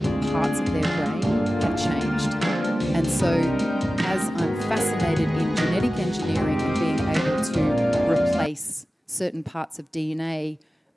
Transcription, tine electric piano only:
0.03 G#3 C4 D4 F4
0.08 G#4
1.22 G3 A#3 D4 F4
1.26 G4
1.33 A4
2.41 G3 A#3 D4 F4
2.45 B4
2.52 C5
3.19 G3 C4 D4 D#4
3.24 A4
3.30 A#4
4.38 G#3 A#3 D#4 F#4
4.42 B3 A#4
5.57 G#3 B3 D#4 F#4 B4
6.35 G#3 C4 D#4 F4 G4
7.53 G#3 C4 D4 F4 A#4

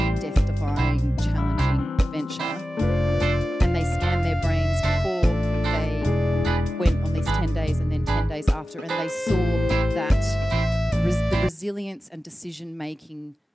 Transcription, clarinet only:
Already playing: C5
2.41 D5
3.63 F5
4.44 E5
5.25 D5
5.86 D5
8.90 C5
10.12 E5
10.93 D5

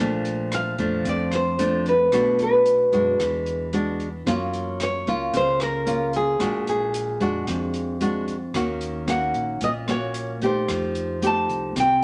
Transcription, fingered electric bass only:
Already playing: A#1
0.79 F2
1.05 F2
2.12 B1
2.92 F#2
3.20 E2
4.26 F#2
5.07 C#2
5.33 C#2
6.40 A#1
7.21 F2
7.47 F2
8.54 D#2
9.34 A#1
9.61 A#1
10.69 F2
11.49 C2
11.76 C2

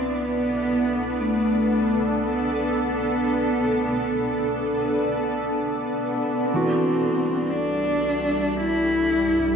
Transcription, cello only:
Already playing: C4
0.16 B3
1.20 A3
2.27 B3
5.93 B3
6.46 C4
7.50 D4
8.57 E4

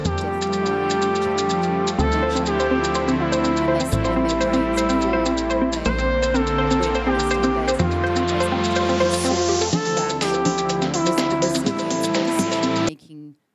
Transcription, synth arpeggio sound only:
1.98 C4
2.23 C5
2.35 C4
2.60 C5
2.71 C4
2.95 C5
3.08 C4
3.32 C5
3.44 C4
3.68 C5
3.80 C4
4.05 C5
4.16 C4
4.40 C5
4.53 C4
4.77 C5
4.89 C4
5.13 C5
5.26 C4
5.50 C5
5.61 C4
5.86 C5
5.98 C4
6.22 C5
6.34 C4
6.58 C5
6.71 C4
6.95 C5
7.07 C4
7.31 C5
7.44 C4
7.68 C5
7.79 C4
8.03 C5
8.16 C4
8.40 C5
8.52 C4
8.76 C5
8.89 C4
9.00 C5
9.13 F4
9.25 C4
9.49 G4
9.61 A4
9.73 C4
9.97 C5
10.10 C4
10.34 C5
10.45 C4
10.70 C5
10.82 C4
11.06 C5
11.18 C4
11.42 C5
11.55 C4
11.79 C5
11.90 C4
12.15 C5
12.27 C4
12.51 C5
12.63 C4

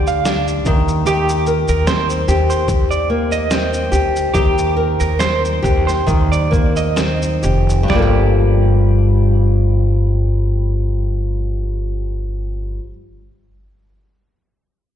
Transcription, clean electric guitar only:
0.08 F5
1.07 G4
1.69 A#4
1.87 C5
2.50 C5
2.91 D5
3.32 D#5
4.34 G4
5.00 A#4
5.19 C5
5.87 C5
6.32 D5
6.77 D#5
7.90 D5

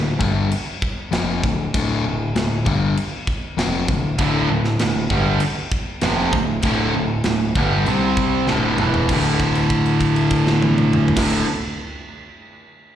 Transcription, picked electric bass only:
Already playing: D1
0.20 G1
1.13 F1
1.43 D1
1.75 D1
2.05 D1
2.35 D1
2.66 G1
3.58 F1
3.89 D1
4.19 D1
4.50 D1
4.81 D1
5.10 G1
6.02 F1
6.33 D1
6.63 D1
6.95 D1
7.26 D1
7.56 G1
7.87 C2
8.48 D1
8.78 E1
9.09 D1
11.17 D1

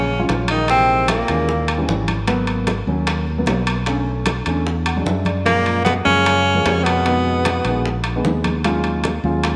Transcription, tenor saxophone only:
Already playing: C#4
0.51 D#4
0.70 C4
1.09 A#3
5.46 A#3
5.85 B3
6.05 C#4
6.83 B3

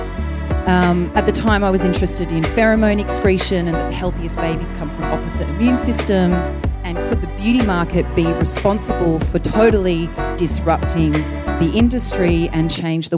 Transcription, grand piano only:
0.50 D4 E4 F#4
1.14 D4 E4 F#4
1.79 B3 D4 G4
2.43 B3 D4 G4
3.08 B3 D4 F#4
3.72 B3 D4 F#4
4.37 A#3 E4 F#4
5.02 A#3 E4 F#4
5.66 D4 E4 F#4
6.31 D4 E4 F#4
6.95 B3 D4 G4
7.60 B3 D4 G4
8.24 B3 D4 F#4
8.89 B3 D4 F#4
9.53 A#3 E4 F#4
10.18 A#3 E4 F#4
10.82 D4 E4 F#4
11.47 D4 E4 F#4
12.11 B3 D4 G4

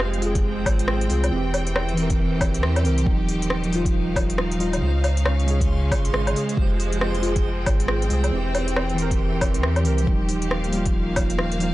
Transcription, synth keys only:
Already playing: G#3 F4 G4
0.18 G#3
0.22 F4
0.26 G#4
1.08 G#3 F4
1.12 G#4
1.28 E3 C4
1.36 G4
1.94 E3 C4
2.02 A#4
2.83 E3 C4 A#4
3.02 F3
3.06 G3 D#4
3.67 F3
3.71 G3
3.75 F4
4.57 F3 G3 F4
4.77 C#3
4.81 G#3 F4
5.43 C#3 G#3
5.51 G#4
6.33 C#3 G#3 G#4
6.53 G#3 F4
6.62 G4
7.18 G#3 F4
7.26 G#4
8.09 G#3 F4
8.13 G#4
8.28 E3
8.32 C4 G4
8.94 E3
8.98 C4
9.02 A#4
9.83 E3 C4
9.87 A#4
10.03 F3 G3
10.11 D#4
10.69 F3 G3
10.77 F4
11.59 F3 G3
11.63 F4

